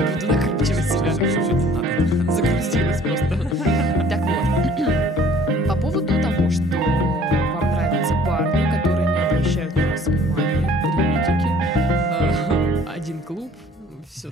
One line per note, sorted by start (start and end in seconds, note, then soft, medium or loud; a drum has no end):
0.00 0.16 D#3 medium
0.00 0.25 D#3 medium
0.00 0.16 G#3 medium
0.00 0.15 C4 medium
0.16 0.34 G#3 soft
0.16 0.33 C4 medium
0.16 muted fingered electric bass stroke soft
0.28 0.44 C2 loud
0.28 0.56 D#3 medium
0.28 0.61 F3 medium
0.28 0.61 A#3 medium
0.28 0.61 D#4 medium
0.28 0.61 G#4 loud
0.48 muted fingered electric bass stroke soft
0.60 1.32 G#1 medium
0.60 0.86 D3 medium
0.60 0.77 D#3 medium
0.60 0.77 G#3 medium
0.60 muted clean electric guitar stroke medium
0.77 0.94 C4 medium
0.90 1.14 F3 loud
0.90 1.14 A#3 medium
0.90 1.15 D#4 medium
0.90 1.15 G4 loud
1.06 1.19 D#3 medium
1.21 1.41 D#3 medium
1.21 1.47 G3 medium
1.21 1.41 G#3 medium
1.21 1.41 C4 medium
1.36 1.83 F3 medium
1.36 1.83 A#3 medium
1.36 1.83 D#4 medium
1.36 1.83 F4 loud
1.51 1.76 F1 loud
1.51 1.78 F3 medium
1.83 2.02 D#3 medium
1.83 2.02 G#3 medium
1.83 2.02 C4 medium
1.98 2.34 F2 medium
1.98 2.11 D#3 medium
2.12 2.39 F3 medium
2.28 2.52 F3 loud
2.28 2.52 A#3 medium
2.28 2.52 D#4 medium
2.28 2.52 F4 medium
2.43 2.56 A#1 loud
2.43 2.69 D#3 medium
2.43 2.60 G#3 medium
2.43 2.58 C4 medium
2.60 2.74 G#3 soft
2.60 2.74 C4 medium
2.60 muted fingered electric bass stroke soft
2.73 2.98 F1 medium
2.73 3.00 D#3 medium
2.73 2.93 D#3 medium
2.73 2.93 G#3 medium
2.73 2.94 C4 medium
3.05 3.31 D3 medium
3.05 3.24 D#3 medium
3.05 3.24 G#3 medium
3.05 3.24 C4 medium
3.21 3.45 F1 medium
3.52 3.64 D#3 medium
3.65 3.90 D#2 medium
3.65 3.82 D#3 soft
3.65 4.53 G3 medium
3.65 3.92 G3 medium
3.65 4.53 G#3 medium
3.65 3.82 G#3 medium
3.65 3.81 C4 medium
3.65 4.53 D#4 medium
3.65 4.25 F5 loud
3.82 4.00 G#3 soft
3.82 3.99 C4 soft
3.95 4.33 F2 loud
3.95 4.22 F3 medium
4.23 4.27 A5 medium
4.27 4.43 D#3 medium
4.27 4.43 G#3 medium
4.27 4.43 C4 medium
4.27 4.56 A#5 loud
4.43 4.67 C2 medium
4.43 4.61 G#3 soft
4.43 4.61 C4 soft
4.53 4.83 F3 medium
4.53 4.57 E5 medium
4.58 4.87 F5 medium
4.87 5.00 F1 medium
4.87 5.13 D#3 medium
4.87 5.07 D#3 medium
4.87 5.07 G#3 medium
4.87 5.08 C4 medium
4.87 5.17 D#5 medium
5.17 5.42 F1 medium
5.17 5.44 D#3 medium
5.17 5.48 D#5 medium
5.48 5.74 D3 medium
5.48 5.68 D#3 medium
5.48 7.89 D#3 medium
5.48 7.59 G3 medium
5.48 7.60 G#3 soft
5.48 5.68 G#3 medium
5.48 6.08 C5 medium
5.48 muted clean electric guitar stroke medium
5.65 5.89 F1 medium
5.95 6.07 D#3 medium
6.08 6.33 D#2 medium
6.08 6.26 D#3 medium
6.08 6.35 G3 medium
6.08 6.26 G#3 medium
6.08 6.25 C4 medium
6.26 6.44 G#3 soft
6.26 6.44 C4 medium
6.38 6.76 F2 loud
6.38 6.66 F3 medium
6.71 6.87 D#3 medium
6.71 6.86 C4 medium
6.71 muted clean electric guitar stroke medium
6.77 6.81 A5 medium
6.82 7.21 A#5 loud
6.86 7.11 C2 medium
6.86 6.99 D#3 medium
6.86 7.05 G#3 soft
6.86 7.04 C4 medium
7.01 7.27 F3 medium
7.22 7.42 G#5 loud
7.31 7.44 F1 medium
7.31 7.58 D#3 medium
7.31 7.51 D#3 medium
7.31 7.51 G#3 medium
7.31 7.51 C4 medium
7.42 7.62 C6 medium
7.61 7.86 F1 medium
7.61 8.49 G3 medium
7.61 8.49 G#3 medium
7.61 8.44 D#5 medium
7.61 7.82 G#5 medium
7.61 muted clean electric guitar stroke medium
7.83 8.03 F5 medium
7.92 8.19 D3 medium
7.92 8.12 D#3 medium
7.92 8.12 G#3 medium
7.92 8.12 C4 medium
8.04 8.23 A#5 medium
8.10 8.33 F1 medium
8.25 8.44 F5 medium
8.39 8.52 D#3 medium
8.45 8.64 D#5 medium
8.53 8.78 D#2 medium
8.53 8.70 D#3 medium
8.53 8.80 G3 medium
8.53 8.71 G#3 medium
8.53 8.70 C4 medium
8.65 8.85 G#5 medium
8.71 8.89 G#3 soft
8.71 8.88 C4 soft
8.84 9.22 F2 loud
8.84 9.11 F3 medium
8.84 9.05 D#5 medium
9.02 9.06 D5 medium
9.07 9.36 D#5 medium
9.16 9.32 D#3 medium
9.16 9.31 G#3 medium
9.16 9.30 C4 medium
9.31 9.55 C2 medium
9.31 9.44 D#3 medium
9.31 9.50 G#3 soft
9.31 9.49 C4 medium
9.45 9.72 F3 medium
9.76 9.89 F1 medium
9.76 9.95 D#3 medium
9.76 10.03 D#3 medium
9.76 9.96 G#3 medium
9.76 9.96 C4 medium
10.06 10.31 F1 medium
10.06 10.33 D#3 medium
10.06 12.48 D#3 medium
10.06 12.47 G3 medium
10.06 12.47 G#3 medium
10.37 10.64 D3 medium
10.37 10.56 D#3 medium
10.37 10.57 G#3 medium
10.37 10.57 C4 medium
10.54 10.78 F1 medium
10.64 10.68 G5 medium
10.68 10.83 G#5 loud
10.84 10.96 D#3 medium
10.84 10.98 A#5 medium
10.97 11.21 D#2 medium
10.97 11.15 D#3 medium
10.97 11.25 G3 medium
10.97 11.15 G#3 medium
10.97 11.14 C4 medium
10.97 11.14 G#5 loud
11.15 11.33 G#3 soft
11.15 11.33 C4 soft
11.15 11.28 F5 loud
11.24 11.28 G5 medium
11.28 11.65 F2 loud
11.28 11.55 F3 medium
11.28 11.44 G#5 loud
11.44 11.58 A#5 medium
11.60 11.77 G#3 medium
11.60 11.75 C4 medium
11.60 11.75 G#5 medium
11.75 11.99 C2 medium
11.75 11.88 D#3 medium
11.75 11.94 G#3 soft
11.75 11.94 C4 medium
11.75 11.89 F5 medium
11.90 12.16 F3 medium
11.90 12.47 C5 medium
11.90 12.50 F5 loud
12.20 12.33 F1 loud
12.20 12.47 D#3 medium
12.20 12.40 D#3 medium
12.20 12.41 G#3 medium
12.20 muted clean electric guitar stroke medium
12.50 12.79 F1 medium
12.50 12.76 D#3 medium
12.50 12.79 F3 medium
12.50 12.77 G#3 medium
12.50 12.79 A#3 medium
12.50 12.79 D#4 medium
12.50 12.79 G#4 medium
12.50 muted clean electric guitar stroke medium